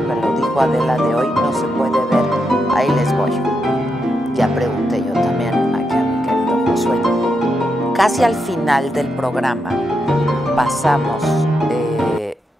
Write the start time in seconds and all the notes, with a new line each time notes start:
Already playing: A#1 A#2 A#4 G5 A#5
0.23 G3 A#3 D#4 A#4 A#5
0.42 C5 C6
0.60 D#2 D#3 A#4 A#5
0.80 C5 C6
0.98 G3 A#3 D#4 D5 D6
1.17 D#5 D#6
1.36 A#1 A#2 C5 C6
1.54 A#4 A#5
1.74 G3 A#3 D#4
1.93 C5 C6
2.12 G1 G2 D5 D6
2.32 C5 C6
2.50 G3 B3 F4 B4 B5
2.69 C5 C6
2.88 D2 D3 B4 B5
3.06 G4 G5
3.26 G3 B3 F4
3.45 G#4 G#5
3.63 C2 C3 G4 E5 G5
4.02 A#3 C4 E4
4.39 G1 G2
4.77 A#3 C4 E4
5.14 F1 F2 F4 C5 F5
5.52 A3 C4 D#4 G4 G5
5.90 C2 C3 A4 F5 A5
6.28 A3 C4 D#4 A4 A5
6.47 A#4 A#5
6.66 A#1 A#2 G#4 G#5
6.86 A#4 A#5
7.04 F3 A#3 D4 C5 C6
7.23 A#4 A#5
7.41 F1 F2 G#4 G#5
7.60 A#4 A#5
7.79 F3 A#3 D4
7.99 G4 G5
8.17 A#1 A#2 F4 D5 F5
8.56 F3 A#3 D4
8.94 F1 F2
9.32 F3 A#3 D4
9.70 A#1 A#2 G4 G5
9.89 G#4 G#5
10.08 D2 D3 A#4 A#5
10.28 C5 C6
10.46 C2 C3 D5 D6
10.66 C5 C6
10.84 D2 D3 A#4 A#5
11.04 G#4 G#5
11.22 D#2 D#3 G4 D#5 G5
11.60 D#3 A#3 D#4 G#4 G#5
11.99 A#1 A#2 A#4 G5 A#5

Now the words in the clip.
Me lo dijo Adela de hoy no se puede ver? Ahí les voy. Ya pregunté yo también aquí a mi querido Josué. Casi al final del programa pasamos eh,